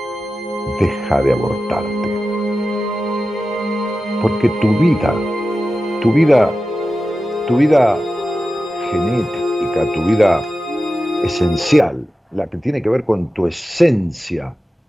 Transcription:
0, 0, Header, 1, 5, 480
1, 0, Start_track
1, 0, Key_signature, -4, "minor"
1, 0, Tempo, 1008403
1, 5, Time_signature, 3, 2, 24, 8
1, 1445, Tempo, 1025641
1, 3365, Tempo, 1005025
1, 5591, End_track
2, 0, Start_track
2, 0, Title_t, "Synth texture"
2, 0, Program_c, 0, 99
2, 0, Note_on_c, 0, 84, 74
2, 2893, Note_on_c, 0, 87, 81
2, 2903, Note_off_c, 0, 84, 0
2, 5591, Note_off_c, 0, 87, 0
2, 5591, End_track
3, 0, Start_track
3, 0, Title_t, "Ambient pad"
3, 0, Program_c, 1, 92
3, 0, Note_on_c, 1, 65, 75
3, 0, Note_on_c, 1, 68, 85
3, 0, Note_on_c, 1, 72, 62
3, 9, Note_on_c, 1, 56, 86
3, 322, Note_on_c, 1, 70, 81
3, 636, Note_off_c, 1, 65, 0
3, 711, Note_on_c, 1, 75, 80
3, 2891, Note_off_c, 1, 56, 0
3, 2901, Note_on_c, 1, 65, 76
3, 3488, Note_off_c, 1, 75, 0
3, 4038, Note_off_c, 1, 70, 0
3, 5591, Note_off_c, 1, 65, 0
3, 5591, Note_off_c, 1, 68, 0
3, 5591, Note_off_c, 1, 72, 0
3, 5591, End_track
4, 0, Start_track
4, 0, Title_t, "Alto flute"
4, 0, Program_c, 2, 73
4, 2166, Note_on_c, 2, 63, 73
4, 2413, Note_on_c, 2, 65, 84
4, 2420, Note_off_c, 2, 63, 0
4, 2893, Note_on_c, 2, 68, 87
4, 2900, Note_off_c, 2, 65, 0
4, 3129, Note_off_c, 2, 68, 0
4, 3138, Note_on_c, 2, 68, 76
4, 3354, Note_off_c, 2, 68, 0
4, 3371, Note_on_c, 2, 68, 90
4, 3831, Note_off_c, 2, 68, 0
4, 3849, Note_on_c, 2, 67, 86
4, 4093, Note_on_c, 2, 65, 97
4, 4100, Note_off_c, 2, 67, 0
4, 4923, Note_off_c, 2, 65, 0
4, 5052, Note_on_c, 2, 63, 79
4, 5298, Note_on_c, 2, 65, 83
4, 5305, Note_off_c, 2, 63, 0
4, 5495, Note_on_c, 2, 72, 64
4, 5502, Note_off_c, 2, 65, 0
4, 5534, Note_on_c, 2, 70, 114
4, 5541, Note_off_c, 2, 72, 0
4, 5591, Note_off_c, 2, 70, 0
4, 5591, End_track
5, 0, Start_track
5, 0, Title_t, "Harmonium"
5, 0, Program_c, 3, 20
5, 2901, Note_on_c, 3, 53, 61
5, 2902, Note_on_c, 3, 65, 59
5, 5591, Note_off_c, 3, 53, 0
5, 5591, Note_off_c, 3, 65, 0
5, 5591, End_track
0, 0, End_of_file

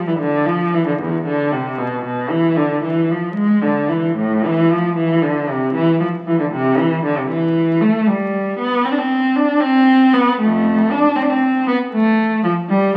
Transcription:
0, 0, Header, 1, 2, 480
1, 0, Start_track
1, 0, Tempo, 530035
1, 907, Time_signature, 12, 3, 24, 8
1, 4738, Tempo, 515464
1, 11938, End_track
2, 0, Start_track
2, 0, Title_t, "Cello"
2, 0, Program_c, 0, 42
2, 68, Note_on_c, 0, 52, 65
2, 114, Note_off_c, 0, 52, 0
2, 178, Note_on_c, 0, 50, 74
2, 415, Note_on_c, 0, 53, 68
2, 416, Note_off_c, 0, 50, 0
2, 662, Note_off_c, 0, 53, 0
2, 670, Note_on_c, 0, 52, 72
2, 788, Note_on_c, 0, 50, 60
2, 789, Note_off_c, 0, 52, 0
2, 905, Note_off_c, 0, 50, 0
2, 907, Note_on_c, 0, 40, 71
2, 1139, Note_off_c, 0, 40, 0
2, 1149, Note_on_c, 0, 50, 75
2, 1374, Note_on_c, 0, 48, 64
2, 1378, Note_off_c, 0, 50, 0
2, 1613, Note_off_c, 0, 48, 0
2, 1614, Note_on_c, 0, 47, 74
2, 1842, Note_off_c, 0, 47, 0
2, 1853, Note_on_c, 0, 47, 64
2, 2080, Note_on_c, 0, 52, 70
2, 2083, Note_off_c, 0, 47, 0
2, 2322, Note_on_c, 0, 50, 70
2, 2324, Note_off_c, 0, 52, 0
2, 2565, Note_on_c, 0, 52, 65
2, 2567, Note_off_c, 0, 50, 0
2, 2802, Note_off_c, 0, 52, 0
2, 2814, Note_on_c, 0, 53, 68
2, 3032, Note_on_c, 0, 56, 82
2, 3049, Note_off_c, 0, 53, 0
2, 3274, Note_off_c, 0, 56, 0
2, 3280, Note_on_c, 0, 50, 70
2, 3524, Note_on_c, 0, 52, 64
2, 3530, Note_off_c, 0, 50, 0
2, 3772, Note_on_c, 0, 45, 70
2, 3780, Note_off_c, 0, 52, 0
2, 4017, Note_off_c, 0, 45, 0
2, 4034, Note_on_c, 0, 52, 77
2, 4261, Note_on_c, 0, 53, 75
2, 4267, Note_off_c, 0, 52, 0
2, 4499, Note_off_c, 0, 53, 0
2, 4499, Note_on_c, 0, 52, 76
2, 4731, Note_off_c, 0, 52, 0
2, 4733, Note_on_c, 0, 50, 70
2, 4975, Note_off_c, 0, 50, 0
2, 4978, Note_on_c, 0, 48, 67
2, 5216, Note_off_c, 0, 48, 0
2, 5220, Note_on_c, 0, 52, 78
2, 5452, Note_off_c, 0, 52, 0
2, 5455, Note_on_c, 0, 53, 64
2, 5529, Note_off_c, 0, 53, 0
2, 5707, Note_on_c, 0, 52, 71
2, 5820, Note_off_c, 0, 52, 0
2, 5823, Note_on_c, 0, 50, 67
2, 5870, Note_off_c, 0, 50, 0
2, 5940, Note_on_c, 0, 48, 81
2, 6176, Note_off_c, 0, 48, 0
2, 6179, Note_on_c, 0, 52, 75
2, 6419, Note_on_c, 0, 50, 77
2, 6422, Note_off_c, 0, 52, 0
2, 6541, Note_off_c, 0, 50, 0
2, 6550, Note_on_c, 0, 48, 68
2, 6657, Note_on_c, 0, 52, 74
2, 6669, Note_off_c, 0, 48, 0
2, 7133, Note_off_c, 0, 52, 0
2, 7140, Note_on_c, 0, 57, 78
2, 7382, Note_on_c, 0, 55, 69
2, 7384, Note_off_c, 0, 57, 0
2, 7865, Note_on_c, 0, 59, 75
2, 7867, Note_off_c, 0, 55, 0
2, 8103, Note_off_c, 0, 59, 0
2, 8110, Note_on_c, 0, 60, 66
2, 8167, Note_on_c, 0, 62, 61
2, 8173, Note_off_c, 0, 60, 0
2, 8232, Note_on_c, 0, 60, 69
2, 8233, Note_off_c, 0, 62, 0
2, 8580, Note_on_c, 0, 62, 77
2, 8587, Note_off_c, 0, 60, 0
2, 8809, Note_on_c, 0, 60, 91
2, 8823, Note_off_c, 0, 62, 0
2, 9297, Note_off_c, 0, 60, 0
2, 9303, Note_on_c, 0, 59, 82
2, 9544, Note_off_c, 0, 59, 0
2, 9550, Note_on_c, 0, 57, 80
2, 9556, Note_on_c, 0, 41, 68
2, 9998, Note_off_c, 0, 41, 0
2, 10019, Note_off_c, 0, 57, 0
2, 10029, Note_on_c, 0, 62, 87
2, 10259, Note_on_c, 0, 60, 76
2, 10267, Note_off_c, 0, 62, 0
2, 10317, Note_on_c, 0, 62, 63
2, 10325, Note_off_c, 0, 60, 0
2, 10385, Note_off_c, 0, 62, 0
2, 10389, Note_on_c, 0, 60, 76
2, 10740, Note_on_c, 0, 59, 78
2, 10741, Note_off_c, 0, 60, 0
2, 10814, Note_off_c, 0, 59, 0
2, 10978, Note_on_c, 0, 57, 83
2, 11447, Note_off_c, 0, 57, 0
2, 11450, Note_on_c, 0, 53, 78
2, 11524, Note_off_c, 0, 53, 0
2, 11687, Note_on_c, 0, 55, 92
2, 11927, Note_off_c, 0, 55, 0
2, 11938, End_track
0, 0, End_of_file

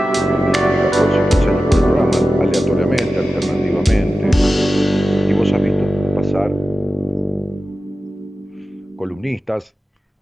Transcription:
0, 0, Header, 1, 4, 480
1, 0, Start_track
1, 0, Key_signature, 1, "major"
1, 0, Tempo, 782269
1, 1055, Time_signature, 6, 3, 24, 8
1, 1055, Tempo, 845070
1, 2015, Tempo, 938967
1, 5027, End_track
2, 0, Start_track
2, 0, Title_t, "Tine electric piano"
2, 0, Program_c, 0, 4
2, 0, Control_c, 0, 64, 127
2, 0, Note_on_c, 0, 55, 41
2, 0, Note_on_c, 0, 59, 58
2, 0, Note_on_c, 0, 62, 41
2, 0, Note_on_c, 0, 66, 52
2, 0, Note_on_c, 0, 67, 75
2, 0, Note_on_c, 0, 76, 97
2, 308, Note_off_c, 0, 76, 0
2, 310, Note_off_c, 0, 67, 0
2, 329, Note_on_c, 0, 74, 89
2, 338, Note_off_c, 0, 66, 0
2, 338, Note_on_c, 0, 66, 68
2, 551, Note_off_c, 0, 74, 0
2, 556, Note_off_c, 0, 66, 0
2, 566, Note_on_c, 0, 71, 75
2, 577, Note_off_c, 0, 62, 0
2, 577, Note_on_c, 0, 62, 57
2, 798, Note_off_c, 0, 62, 0
2, 804, Note_on_c, 0, 69, 57
2, 816, Note_off_c, 0, 71, 0
2, 817, Note_on_c, 0, 60, 57
2, 1043, Note_off_c, 0, 60, 0
2, 1050, Note_on_c, 0, 67, 62
2, 1056, Note_off_c, 0, 55, 0
2, 1056, Note_on_c, 0, 55, 43
2, 1057, Note_on_c, 0, 62, 35
2, 1060, Note_off_c, 0, 69, 0
2, 1061, Note_on_c, 0, 66, 50
2, 1063, Note_off_c, 0, 59, 0
2, 1063, Note_on_c, 0, 59, 49
2, 1742, Note_off_c, 0, 67, 0
2, 1745, Note_off_c, 0, 55, 0
2, 1745, Note_off_c, 0, 62, 0
2, 1747, Note_off_c, 0, 66, 0
2, 1748, Note_off_c, 0, 59, 0
2, 2021, Note_on_c, 0, 62, 32
2, 2022, Note_on_c, 0, 55, 35
2, 2023, Note_on_c, 0, 66, 41
2, 2229, Note_off_c, 0, 55, 0
2, 2229, Note_off_c, 0, 62, 0
2, 2230, Note_off_c, 0, 66, 0
2, 2439, Note_on_c, 0, 55, 58
2, 2465, Note_on_c, 0, 59, 52
2, 2488, Note_on_c, 0, 62, 55
2, 2492, Control_c, 0, 64, 0
2, 2512, Note_on_c, 0, 66, 47
2, 2540, Note_on_c, 0, 69, 55
2, 2592, Control_c, 0, 64, 127
2, 4150, Note_off_c, 0, 55, 0
2, 4176, Note_off_c, 0, 59, 0
2, 4200, Note_off_c, 0, 62, 0
2, 4223, Note_off_c, 0, 66, 0
2, 4251, Note_off_c, 0, 69, 0
2, 5027, End_track
3, 0, Start_track
3, 0, Title_t, "Tuba"
3, 0, Program_c, 1, 58
3, 102, Note_on_c, 1, 30, 70
3, 548, Note_off_c, 1, 30, 0
3, 580, Note_on_c, 1, 31, 82
3, 792, Note_off_c, 1, 31, 0
3, 818, Note_on_c, 1, 29, 66
3, 1035, Note_off_c, 1, 29, 0
3, 1059, Note_on_c, 1, 28, 92
3, 1504, Note_off_c, 1, 28, 0
3, 1532, Note_on_c, 1, 30, 78
3, 1997, Note_off_c, 1, 30, 0
3, 2022, Note_on_c, 1, 30, 57
3, 2229, Note_off_c, 1, 30, 0
3, 2253, Note_on_c, 1, 32, 59
3, 2467, Note_off_c, 1, 32, 0
3, 2488, Note_on_c, 1, 31, 76
3, 4199, Note_off_c, 1, 31, 0
3, 5027, End_track
4, 0, Start_track
4, 0, Title_t, "Drums"
4, 88, Note_on_c, 9, 42, 65
4, 150, Note_off_c, 9, 42, 0
4, 332, Note_on_c, 9, 42, 54
4, 337, Note_on_c, 9, 26, 99
4, 393, Note_off_c, 9, 42, 0
4, 398, Note_off_c, 9, 26, 0
4, 572, Note_on_c, 9, 42, 44
4, 633, Note_off_c, 9, 42, 0
4, 805, Note_on_c, 9, 42, 75
4, 814, Note_on_c, 9, 36, 83
4, 866, Note_off_c, 9, 42, 0
4, 875, Note_off_c, 9, 36, 0
4, 1054, Note_on_c, 9, 42, 59
4, 1056, Note_on_c, 9, 36, 81
4, 1111, Note_off_c, 9, 42, 0
4, 1113, Note_off_c, 9, 36, 0
4, 1286, Note_on_c, 9, 42, 50
4, 1343, Note_off_c, 9, 42, 0
4, 1520, Note_on_c, 9, 42, 58
4, 1577, Note_off_c, 9, 42, 0
4, 1771, Note_on_c, 9, 42, 47
4, 1775, Note_on_c, 9, 26, 81
4, 1827, Note_off_c, 9, 42, 0
4, 1832, Note_off_c, 9, 26, 0
4, 2019, Note_on_c, 9, 42, 39
4, 2071, Note_off_c, 9, 42, 0
4, 2243, Note_on_c, 9, 42, 71
4, 2251, Note_on_c, 9, 36, 72
4, 2294, Note_off_c, 9, 42, 0
4, 2302, Note_off_c, 9, 36, 0
4, 2483, Note_on_c, 9, 49, 60
4, 2484, Note_on_c, 9, 36, 77
4, 2535, Note_off_c, 9, 36, 0
4, 2535, Note_off_c, 9, 49, 0
4, 5027, End_track
0, 0, End_of_file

